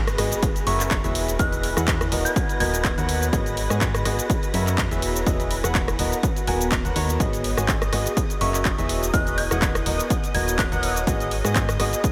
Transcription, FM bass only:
0, 0, Header, 1, 2, 480
1, 0, Start_track
1, 0, Key_signature, 5, "minor"
1, 0, Tempo, 483871
1, 1383, Time_signature, 4, 2, 24, 8
1, 12022, End_track
2, 0, Start_track
2, 0, Title_t, "FM bass"
2, 0, Program_c, 0, 39
2, 0, Note_on_c, 0, 32, 97
2, 161, Note_off_c, 0, 32, 0
2, 184, Note_on_c, 0, 32, 97
2, 329, Note_off_c, 0, 32, 0
2, 663, Note_on_c, 0, 30, 101
2, 1008, Note_off_c, 0, 30, 0
2, 1034, Note_on_c, 0, 28, 100
2, 1361, Note_off_c, 0, 28, 0
2, 1383, Note_on_c, 0, 28, 98
2, 1728, Note_off_c, 0, 28, 0
2, 1755, Note_on_c, 0, 40, 94
2, 2081, Note_off_c, 0, 40, 0
2, 2102, Note_on_c, 0, 27, 98
2, 2248, Note_off_c, 0, 27, 0
2, 2582, Note_on_c, 0, 27, 98
2, 2928, Note_off_c, 0, 27, 0
2, 2953, Note_on_c, 0, 39, 98
2, 3281, Note_off_c, 0, 39, 0
2, 3302, Note_on_c, 0, 32, 101
2, 3648, Note_off_c, 0, 32, 0
2, 3672, Note_on_c, 0, 44, 94
2, 4000, Note_off_c, 0, 44, 0
2, 4022, Note_on_c, 0, 32, 98
2, 4168, Note_off_c, 0, 32, 0
2, 4502, Note_on_c, 0, 42, 102
2, 4848, Note_off_c, 0, 42, 0
2, 4873, Note_on_c, 0, 28, 95
2, 5201, Note_off_c, 0, 28, 0
2, 5223, Note_on_c, 0, 28, 100
2, 5568, Note_off_c, 0, 28, 0
2, 5594, Note_on_c, 0, 28, 95
2, 5921, Note_off_c, 0, 28, 0
2, 5943, Note_on_c, 0, 27, 102
2, 6089, Note_off_c, 0, 27, 0
2, 6423, Note_on_c, 0, 27, 97
2, 6768, Note_off_c, 0, 27, 0
2, 6794, Note_on_c, 0, 27, 97
2, 6881, Note_off_c, 0, 27, 0
2, 6902, Note_on_c, 0, 39, 96
2, 7121, Note_off_c, 0, 39, 0
2, 7143, Note_on_c, 0, 32, 99
2, 7488, Note_off_c, 0, 32, 0
2, 7515, Note_on_c, 0, 32, 94
2, 7842, Note_off_c, 0, 32, 0
2, 7863, Note_on_c, 0, 32, 100
2, 8009, Note_off_c, 0, 32, 0
2, 8343, Note_on_c, 0, 30, 98
2, 8688, Note_off_c, 0, 30, 0
2, 8716, Note_on_c, 0, 28, 96
2, 9042, Note_off_c, 0, 28, 0
2, 9063, Note_on_c, 0, 28, 101
2, 9408, Note_off_c, 0, 28, 0
2, 9435, Note_on_c, 0, 28, 95
2, 9761, Note_off_c, 0, 28, 0
2, 9783, Note_on_c, 0, 27, 100
2, 9929, Note_off_c, 0, 27, 0
2, 10263, Note_on_c, 0, 27, 99
2, 10608, Note_off_c, 0, 27, 0
2, 10634, Note_on_c, 0, 27, 97
2, 10961, Note_off_c, 0, 27, 0
2, 10983, Note_on_c, 0, 32, 99
2, 11328, Note_off_c, 0, 32, 0
2, 11353, Note_on_c, 0, 44, 96
2, 11681, Note_off_c, 0, 44, 0
2, 11702, Note_on_c, 0, 32, 100
2, 11848, Note_off_c, 0, 32, 0
2, 12022, End_track
0, 0, End_of_file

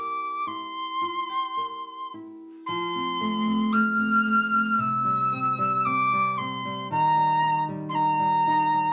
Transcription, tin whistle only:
0, 0, Header, 1, 2, 480
1, 0, Start_track
1, 0, Tempo, 1092896
1, 1172, Time_signature, 4, 2, 24, 8
1, 1642, Tempo, 1061947
1, 2602, Tempo, 1036269
1, 4018, End_track
2, 0, Start_track
2, 0, Title_t, "Tin whistle"
2, 0, Program_c, 0, 75
2, 0, Note_on_c, 0, 86, 61
2, 207, Note_on_c, 0, 84, 64
2, 214, Note_off_c, 0, 86, 0
2, 936, Note_off_c, 0, 84, 0
2, 1169, Note_on_c, 0, 84, 80
2, 1637, Note_on_c, 0, 89, 80
2, 1643, Note_off_c, 0, 84, 0
2, 2120, Note_on_c, 0, 88, 88
2, 2127, Note_off_c, 0, 89, 0
2, 2576, Note_off_c, 0, 88, 0
2, 2576, Note_on_c, 0, 88, 55
2, 2596, Note_on_c, 0, 86, 84
2, 2603, Note_off_c, 0, 88, 0
2, 2840, Note_on_c, 0, 84, 75
2, 2847, Note_off_c, 0, 86, 0
2, 3083, Note_off_c, 0, 84, 0
2, 3089, Note_on_c, 0, 82, 86
2, 3424, Note_off_c, 0, 82, 0
2, 3541, Note_on_c, 0, 84, 57
2, 3567, Note_on_c, 0, 82, 81
2, 3574, Note_off_c, 0, 84, 0
2, 4018, Note_off_c, 0, 82, 0
2, 4018, End_track
0, 0, End_of_file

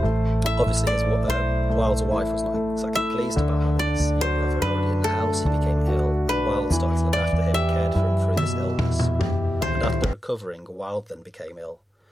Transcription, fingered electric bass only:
0, 0, Header, 1, 2, 480
1, 0, Start_track
1, 0, Key_signature, 1, "minor"
1, 0, Tempo, 833333
1, 21, Time_signature, 4, 2, 24, 8
1, 5835, End_track
2, 0, Start_track
2, 0, Title_t, "Fingered electric bass"
2, 0, Program_c, 0, 33
2, 22, Note_on_c, 0, 33, 85
2, 358, Note_off_c, 0, 33, 0
2, 381, Note_on_c, 0, 33, 68
2, 718, Note_off_c, 0, 33, 0
2, 740, Note_on_c, 0, 35, 78
2, 1219, Note_off_c, 0, 35, 0
2, 1219, Note_on_c, 0, 33, 78
2, 1917, Note_off_c, 0, 33, 0
2, 1939, Note_on_c, 0, 38, 90
2, 2277, Note_off_c, 0, 38, 0
2, 2301, Note_on_c, 0, 38, 71
2, 2638, Note_off_c, 0, 38, 0
2, 2661, Note_on_c, 0, 42, 84
2, 3118, Note_off_c, 0, 42, 0
2, 3138, Note_on_c, 0, 38, 81
2, 3619, Note_off_c, 0, 38, 0
2, 3619, Note_on_c, 0, 35, 76
2, 3843, Note_off_c, 0, 35, 0
2, 3861, Note_on_c, 0, 40, 93
2, 4198, Note_off_c, 0, 40, 0
2, 4219, Note_on_c, 0, 40, 74
2, 4557, Note_off_c, 0, 40, 0
2, 4580, Note_on_c, 0, 42, 74
2, 5038, Note_off_c, 0, 42, 0
2, 5059, Note_on_c, 0, 40, 71
2, 5757, Note_off_c, 0, 40, 0
2, 5782, Note_on_c, 0, 36, 76
2, 5835, Note_off_c, 0, 36, 0
2, 5835, End_track
0, 0, End_of_file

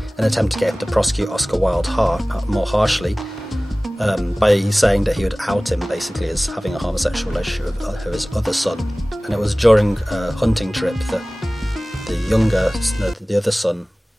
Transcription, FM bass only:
0, 0, Header, 1, 2, 480
1, 0, Start_track
1, 0, Tempo, 659341
1, 1839, Time_signature, 4, 2, 24, 8
1, 9562, End_track
2, 0, Start_track
2, 0, Title_t, "FM bass"
2, 0, Program_c, 0, 39
2, 778, Note_on_c, 0, 32, 77
2, 860, Note_off_c, 0, 32, 0
2, 1119, Note_on_c, 0, 32, 104
2, 1231, Note_off_c, 0, 32, 0
2, 1258, Note_on_c, 0, 32, 87
2, 1569, Note_off_c, 0, 32, 0
2, 1596, Note_on_c, 0, 32, 85
2, 2173, Note_off_c, 0, 32, 0
2, 2698, Note_on_c, 0, 32, 78
2, 2780, Note_off_c, 0, 32, 0
2, 3043, Note_on_c, 0, 32, 90
2, 3152, Note_off_c, 0, 32, 0
2, 3178, Note_on_c, 0, 44, 88
2, 3489, Note_off_c, 0, 44, 0
2, 3520, Note_on_c, 0, 30, 101
2, 3721, Note_off_c, 0, 30, 0
2, 3760, Note_on_c, 0, 27, 98
2, 3871, Note_off_c, 0, 27, 0
2, 4616, Note_on_c, 0, 27, 72
2, 4699, Note_off_c, 0, 27, 0
2, 4959, Note_on_c, 0, 27, 101
2, 5071, Note_off_c, 0, 27, 0
2, 5097, Note_on_c, 0, 27, 88
2, 5408, Note_off_c, 0, 27, 0
2, 5438, Note_on_c, 0, 27, 86
2, 6015, Note_off_c, 0, 27, 0
2, 6536, Note_on_c, 0, 27, 78
2, 6619, Note_off_c, 0, 27, 0
2, 6880, Note_on_c, 0, 37, 100
2, 7016, Note_on_c, 0, 27, 90
2, 7027, Note_off_c, 0, 37, 0
2, 7568, Note_off_c, 0, 27, 0
2, 7599, Note_on_c, 0, 32, 94
2, 7710, Note_off_c, 0, 32, 0
2, 8458, Note_on_c, 0, 32, 74
2, 8540, Note_off_c, 0, 32, 0
2, 8798, Note_on_c, 0, 32, 101
2, 8910, Note_off_c, 0, 32, 0
2, 8937, Note_on_c, 0, 32, 86
2, 9248, Note_off_c, 0, 32, 0
2, 9276, Note_on_c, 0, 32, 80
2, 9562, Note_off_c, 0, 32, 0
2, 9562, End_track
0, 0, End_of_file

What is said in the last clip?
in an attempt to get him to prosecute Oscar Wilde har- more harshly um, by saying that he would out him basically as having a homosexual relationship with, uh, his other son. And it was during a hunting trip that the younger, the other son,